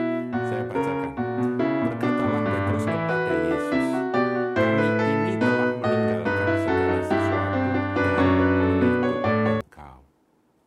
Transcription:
grand piano
Already playing: B2 E4
0.33 A#2 F#4
0.75 C#3 A#4
1.17 A#2 F#4
1.38 B2
1.59 C#3 E4
1.81 A#2
2.03 B2 D4
2.24 A2
2.46 G2
2.66 A2
2.87 E3 E4
3.08 F#4 B4
3.30 D3 E4
3.51 D4
3.72 C3 E4 E5
3.93 F#4
4.14 B2 G4 D5
4.35 F#4
4.56 A2 E4 C5
4.78 B4
4.99 A4
5.41 B2 D#4 B4
5.83 A2 F#4 D#5
6.25 G2 D#4 B4
6.47 E4
6.68 F#2 F#4 A4
6.88 D#4
7.10 G2 E4 G4
7.32 D4
7.53 C4
7.74 D4
7.96 F#2 D4 B4
8.18 F#2 C#5
8.39 B4
8.60 A4
8.81 B2 B4
9.03 C#5
9.24 A2 D5
9.46 C#5

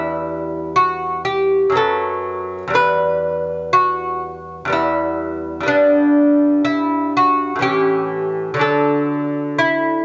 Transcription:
lute
Already playing: E2 G3 B3 E4
0.76 F#4
1.25 G4
1.70 F#2 F#3
1.75 B3 A4
2.68 E2 G3
2.74 B3 B4
3.73 F#4
4.65 E2 G3
4.70 B3 E4
5.60 G2 G3
5.66 B3 D4
6.65 E4
7.17 F#4
7.56 A2 E3
7.61 C#4 G4
8.54 D3 F#3
8.59 D4 A4
9.58 E4

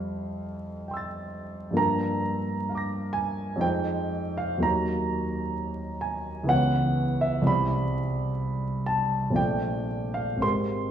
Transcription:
grand piano
Already playing: F2 G3 C4 E4 A4 F5
0.88 G5 C6
0.93 E6 A6
1.71 G2 F3 A#3
1.76 D4 A#4 A#5
2.69 F5 A#5
2.75 D6 A#6
3.13 G#5
3.56 F2 F3 G#3 D#4
3.61 C5 G5
4.38 F5
4.58 D#2 F#3 A#3 D#4
4.63 C#5 A#5
6.01 G#5
6.44 C#2 E3 B3 E4
6.48 C#5 F#5
7.21 E5
7.42 C2 G3 C4 E4
7.47 D5 B5
8.86 A5
9.30 A#1 A3 C4 F4
9.35 D5 G5
10.14 F5
10.37 G#1 G#3 C4 G4
10.42 A#4 C6

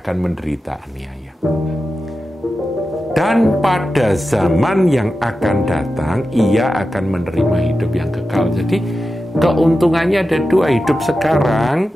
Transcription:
upright piano
1.43 D#2 D#3 A#3 D#4 G4 D5
2.43 F4 A#4
2.59 G4 C5
2.76 G4 D5
2.92 A#4 D#5
3.10 C5 F5
3.26 D5 G5
3.43 D2 D3 B3 F4 G4 C#5
3.52 D5
4.41 B3 F4 G4 C5
4.49 D5
5.41 C2 C3 A#3 D#4 G4 C5
6.38 A#3 D#4 G4 C5
7.36 A#1 A#2 A#3 D#4 F4 D5
7.45 D#5
8.35 A#1 A#2 A#3 D4 F4 D5
9.35 D#2 D#3 A#3 D#4 F#4 D5
9.42 G4
10.33 A#3 D#4 G4 A#4
10.68 F5 A#5
10.84 G5 C6
11.00 F5 A#5
11.16 D5 G5
11.32 D2 D3 G#3 F4 G4 D5
11.38 B3

